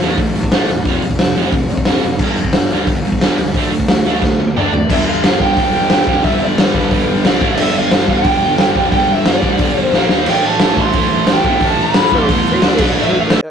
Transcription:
0.00 E2 A2 E3 A3, open hi-hat
0.18 A1 A2 E3, kick, open hi-hat
0.35 A1 A2 E3, open hi-hat
0.43 kick
0.52 A1 A2 E3 A3, snare, open hi-hat
0.69 E1 A2 E3, open hi-hat
0.85 F1 F2 C3 F3, kick, open hi-hat
1.02 F1 F2 C3, open hi-hat
1.11 kick
1.19 F1 F2 C3, snare, open hi-hat
1.36 F1 F2 C3 F3, open hi-hat
1.52 F1 F2 C3, kick, open hi-hat
1.69 F1 F2 C3, open hi-hat
1.77 kick
1.85 F1 F2 C3 F3, snare, open hi-hat
2.02 F1 F2 C3, open hi-hat
2.19 G1 G2 D3 G3, kick, crash
2.36 F2 G2 D3, open hi-hat
2.45 kick
2.53 G1 G2 D3, snare, open hi-hat
2.70 D2 G2 D3 G3, open hi-hat
2.87 G1 G2 D3, kick, open hi-hat
3.05 G1 G2 D3, open hi-hat
3.12 kick
3.21 G1 G2 D3 G3, snare, open hi-hat
3.38 C#2 G2 D3, open hi-hat
3.54 D2 D3 A3 D4, kick, open hi-hat
3.72 D2 D3 A3, open hi-hat
3.80 kick
3.88 D2 D3 A3, snare, open hi-hat
4.05 D2 D3 A3 D4, open hi-hat
4.22 D2 D3 A3, kick, snare
4.40 D2 D3 A3, high tom
4.57 D2 D3 A3 D4 D5, mid tom
4.73 D2 D3 A3, floor tom
4.88 G1 G2 D3 G3 E5, kick, crash
5.07 G1 F5
5.23 G1 G2 D3 G3, snare, open hi-hat
5.39 G1 G2 D3 G3 G5, kick
5.56 G1 G2 D3 G3, kick, open hi-hat
5.75 G1
5.89 G1 G2 D3 G3, snare, open hi-hat
6.07 F1 G2 D3 G3, kick
6.24 G1 G2 D3 G3 E5, kick, open hi-hat
6.41 G1 D5
6.58 G1 G2 D3 G3 B4, snare, open hi-hat
6.74 D2 G2 D3 G3, kick
6.91 G1 G2 D3 G3, kick, open hi-hat
7.22 C2 C3 G3 C4 D5, snare, open hi-hat
7.26 C4
7.41 A1 A2 E3 A3, kick
7.57 G1 G2 D3 G3 E5, crash
7.75 G1 F5
7.91 G1 G2 D3 G3, snare, open hi-hat
8.08 G1 G2 D3 G3 G5, kick
8.24 G1 G2 D3 G3, kick, open hi-hat
8.42 G1
8.58 G1 G2 D3 G3, snare, open hi-hat
8.75 F1 G2 D3 G3, kick
8.92 G1 G2 D3 G3 G5, kick, open hi-hat
9.10 G1 E5
9.26 G1 G2 D3 G3 D5, snare, open hi-hat
9.43 D2 G2 D3 G3, kick
9.58 G1 G2 D3 G3, kick, open hi-hat
9.80 C5
9.92 A#1 A#2 F3 A#3 F5, snare
10.09 D#2 D#3 A#3 D#4, snare
10.26 A1 A2 E3 A3 G5, crash
10.44 A1 A5
10.60 A1 A2 E3 A3, snare, open hi-hat
10.77 A1 A2 E3 A3 C6, kick
10.93 A1 A2 E3 A3, kick, open hi-hat
11.12 A1
11.27 A1 A2 E3 A3, snare, open hi-hat
11.33 G5
11.44 G1 A2 E3 A3, kick
11.60 A1 A2 E3 A3, kick, open hi-hat
11.67 A5
11.78 A1
11.82 B5
11.94 A1 A2 E3 A3, snare, open hi-hat
12.12 E2 A2 E3 A3, kick
12.16 C6
12.28 E2 A2 E3 A3, kick, open hi-hat
12.62 D2 D3 A3 D4, snare, open hi-hat
12.68 D5
12.78 B1 B2 F#3 B3, kick, crash
12.96 A1 A2 E3 A3
13.02 E5
13.14 A1
13.20 F5
13.30 A1 A2 E3 A3 E5, snare, open hi-hat

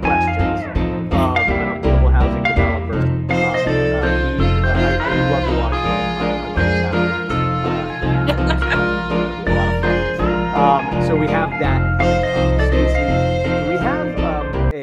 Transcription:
0.02 F2 F3 C4 D#4 A4 G#5
0.27 F5
0.39 G2 F3 C4 D#4 A4
0.75 A2 F3 C4 D#4 A4
1.11 F2 F3 C4 D#4 A4
1.36 F5
1.47 E2 C3 G3 A#3 E4 G4 E5
1.83 C2 C3 G3 A#3 E4 G4
2.20 D2 C3 G3 A#3 E4 G4
2.45 F5
2.56 E2 C3 G3 A#3 E4 G4 E5
2.92 F1 F3 C4 D#4 A4
3.29 F3 C4 D#4 A4 C5 F5
3.54 C5 D#5
3.66 C2 F3 C4 D#4 A4 D5
4.02 F3 C4 D#4 F4 A4 C5
4.38 F1 F3 C4 D#4 F4 A4
4.64 G4 C5
4.74 F3 C4 D#4 F4 A4 C5
4.99 F4 C5
5.10 C2 F3 C4 D#4 A4
5.47 F3 C4 D#4 A4 A#4
5.72 F4 G#4
5.84 A#1 F3 G#3 D4 F4 A#4
6.20 F3 G#3 D4 F4 A#4
6.56 F2 F3 G#3 D4 F4 G#4 A#4 C5
6.92 F3 G#3 D4 F4 A#4
7.29 F1 F3 C4 D#4 F4 A4
7.65 F3 C4 D#4 A4
7.90 G#5
8.01 C2 F3 C4 D#4 A4
8.14 F5
8.27 F5
8.37 F3 C4 D#4 A4
8.61 F4 A#4
8.74 A#1 F3 G#3 D4 F4 A#4
9.10 F3 G#3 D4 F4 A#4
9.46 F1 F3 G#3 D4 F4 A#4 D5
9.82 F3 G#3 D4 F4 G#4 A#4 C5
10.18 A#1 F3 G#3 D4 F4 A#4
10.55 F3 G#3 D4 F4 A#4
10.79 G#5
10.91 F1 F3 G#3 D4 F4 A#4 A#5
11.16 F5
11.27 F3 G#3 D4 F4 A#4 G#5
11.52 F5
11.63 F1 F3 C4 D#4 A4
11.99 F3 C4 D#4 A4 C5 F5
12.23 C5 D#5
12.35 C2 F3 C4 D#4 A4
12.58 A4 D5
12.71 F3 C4 D#4 A4 C5 D#5
12.94 C5 F5
13.08 F1 F3 C4 D#4 A4
13.44 F3 C4 D#4 A4 F5
13.67 F5
13.81 A1 F3 C4 D#4 A4 C5
14.04 D5
14.17 A#1 F3 C4 D#4 A4
14.41 C5
14.53 C2 C3 G3 A#3 E4 G4

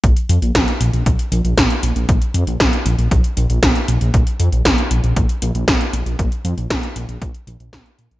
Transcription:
0.04 A#1, kick, closed hi-hat
0.17 closed hi-hat
0.29 F2, closed hi-hat
0.42 A#1, closed hi-hat
0.55 A#1, kick, snare, closed hi-hat
0.68 closed hi-hat
0.81 A#1, closed hi-hat
0.93 A#1, closed hi-hat
1.06 A#1, kick, closed hi-hat
1.19 closed hi-hat
1.32 A#1, closed hi-hat
1.45 A#1, closed hi-hat
1.58 A#1, kick, snare, closed hi-hat
1.70 closed hi-hat
1.83 A#1, closed hi-hat
1.96 A#1, closed hi-hat
2.09 A#1, kick, closed hi-hat
2.22 closed hi-hat
2.34 F2, closed hi-hat
2.47 A#1, closed hi-hat
2.60 A#1, kick, snare, closed hi-hat
2.73 closed hi-hat
2.86 A#1, closed hi-hat
2.98 A#1, closed hi-hat
3.11 A#1, kick, closed hi-hat
3.24 closed hi-hat
3.37 A#1, closed hi-hat
3.50 A#1, closed hi-hat
3.63 A#1, kick, snare, closed hi-hat
3.75 closed hi-hat
3.88 A#1, closed hi-hat
4.01 A#1, closed hi-hat
4.14 A#1, kick, closed hi-hat
4.27 closed hi-hat
4.40 F2, closed hi-hat
4.52 A#1, closed hi-hat
4.65 A#1, kick, snare, closed hi-hat
4.78 closed hi-hat
4.91 A#1, closed hi-hat
5.04 A#1, closed hi-hat
5.16 A#1, kick, closed hi-hat
5.29 closed hi-hat
5.42 A#1, closed hi-hat
5.55 A#1, closed hi-hat
5.68 A#1, kick, snare, closed hi-hat
5.81 closed hi-hat
5.93 A#1, closed hi-hat
6.06 A#1, closed hi-hat
6.19 A#1, kick, closed hi-hat
6.32 closed hi-hat
6.45 F2, closed hi-hat
6.58 A#1, closed hi-hat
6.70 A#1, kick, snare, closed hi-hat
6.83 closed hi-hat
6.96 A#1, closed hi-hat
7.09 A#1, closed hi-hat
7.22 A#1, kick, closed hi-hat
7.34 closed hi-hat
7.47 A#1, closed hi-hat
7.60 A#1, closed hi-hat
7.73 A#1, kick, snare, closed hi-hat
7.86 closed hi-hat
7.99 A#2, closed hi-hat
8.11 A#1, closed hi-hat

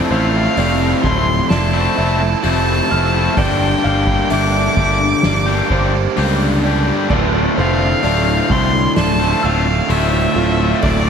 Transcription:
Already playing: F2 C3 A3 C4 E4 D5
0.10 A1 F3 A3 C4 E4 C5 F5
0.33 F3 A3 C4 E4
0.56 F1 F2 C3 F3 A3 C4 E4 D5, open hi-hat
1.02 D1 F3 A3 C4 E4 C6, kick
1.27 muted overdriven electric guitar stroke
1.49 F1 D5 A5, snare, open hi-hat
1.72 F3 A3 C4 E4
1.96 F1 F3 A3 C4 E4 E5
2.19 F3 A3 C4 E4, muted overdriven electric guitar stroke
2.42 F1 F2 C3 F3 A3 C4 E4 A5, open hi-hat
2.89 F1 F3 A3 C4 E4 F6
3.13 F3 A3 C4 E4
3.36 G1 G2 D3 G3 A#3 D4 G4 D5 G5, kick, open hi-hat
3.60 G3 A#3 D4 G4
3.83 G1 G3 A#3 D4 G4 F5
4.07 G3 A#3 D4 G4, kick
4.30 G1 G2 D3 G3 A#3 D4 G4 E5 D6, open hi-hat
4.76 G1 G3 A#3 D4 G4, kick
5.01 muted overdriven electric guitar stroke
5.23 G1 D5, snare, open hi-hat
5.47 G3 A#3 D4 G4
5.69 G1 G3 A#3 D4 G4 C5, kick
5.93 G3 A#3 D4 G4, muted overdriven electric guitar stroke
6.16 C#2 G2 D3 G3 A#3 D4 G4, open hi-hat
6.63 G3 A#3 D4 G4 D5
6.86 G3 A#3 D4 G4
7.09 D1 D2 A2 D3 A3 C4 F4 D5, kick, crash
7.32 D3 A3 C4 F4
7.55 F1 D3 A3 C4 F4 C5 F5
7.78 D3 A3 C4 F4
8.01 D1 D2 A2 D3 A3 C4 F4 D5, open hi-hat
8.48 C2 D3 A3 C4 F4 C6, kick
8.73 muted overdriven electric guitar stroke
8.96 D1 D5 A5, snare, open hi-hat
9.18 D3 A3 C4 F4
9.42 D1 D3 A3 C4 F4 F5 E6
9.64 D3 A3 C4 F4, muted overdriven electric guitar stroke
9.88 D1 D2 A2 D3 A3 C4 F4 E5, open hi-hat
10.35 D1 D3 A3 C4 F4
10.59 D3 A3 C4 F4
10.82 D1 D2 A2 D3 A3 C4 F4 D5, kick, open hi-hat
11.05 F4

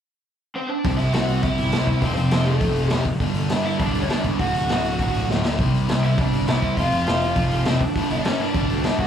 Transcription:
0.55 C4 C5
0.69 D4 D5
0.84 C2 C3 G3 C4, kick, open hi-hat
0.97 C2 E4 E5, open hi-hat
1.13 C2 C3 G3 C4 F#4 F#5, snare, open hi-hat
1.28 open hi-hat
1.43 G1 C3 G3 C4 E4 E5, kick, open hi-hat
1.58 G1, open hi-hat
1.72 C2 C3 G3 C4, snare, open hi-hat
1.87 C2, kick, open hi-hat
2.02 F1 F2 C3 F3 C4 C5, kick, open hi-hat
2.15 F1 C4 C5, open hi-hat
2.31 F1 F2 C3 F3, snare, open hi-hat
2.45 A3 A4, open hi-hat
2.61 F1 F2 C3 F3, kick, open hi-hat
2.76 F1, open hi-hat
2.89 F1 F2 C3 F3 G4, snare, open hi-hat
3.05 G1, kick, open hi-hat
3.20 G1 G2 D3 G3, kick, open hi-hat
3.34 G1, open hi-hat
3.49 G2 D3 G3, snare, open hi-hat
3.65 E4 E5, open hi-hat
3.78 D1 G2 D3 G3 D4 D5, kick, open hi-hat
3.95 D2, open hi-hat
4.01 C#5
4.09 G2 D3 G3 D4 D5, snare, open hi-hat
4.24 C#2, kick, open hi-hat
4.39 D1 D2 A2 D3 F#4 F#5, kick, open hi-hat
4.54 D1, open hi-hat
4.69 D1 D2 A2 D3, snare, open hi-hat
4.85 open hi-hat
4.99 D1 D2 A2 D3, kick, open hi-hat
5.13 D1, open hi-hat
5.29 D1 D2 A2 D3, snare
5.44 D1, snare
5.59 C2 C3 G3 C4, kick, open hi-hat
5.73 C2, open hi-hat
5.88 C2 C3 G3 C4, snare, open hi-hat
6.04 E4 E5, open hi-hat
6.17 G1 C3 G3 C4 D4 D5, kick, open hi-hat
6.33 G1, open hi-hat
6.47 C2 C3 G3 C4 E4 E5, snare, open hi-hat
6.62 C2, kick, open hi-hat
6.77 F1 F2 C3 F3 F4 F5, kick, open hi-hat
6.92 F1, open hi-hat
7.07 F1 F2 C3 F3, snare, open hi-hat
7.22 open hi-hat
7.36 F1 F2 C3 F3, kick, open hi-hat
7.51 F1, open hi-hat
7.65 F1 F2 C3 F3 C4 C5, snare, open hi-hat
7.80 G1 D4 D5, kick, open hi-hat
7.95 G1 G2 D3 G3, kick, open hi-hat
8.10 G1 E4 E5, open hi-hat
8.17 D4 D5
8.24 G2 D3 G3 C#4 C#5, snare, open hi-hat
8.39 D4 D5, open hi-hat
8.54 D1 G2 D3 G3, kick, open hi-hat
8.70 D2, open hi-hat
8.84 G2 D3 G3, snare, open hi-hat
8.99 C#2 F#4 F#5, kick, open hi-hat

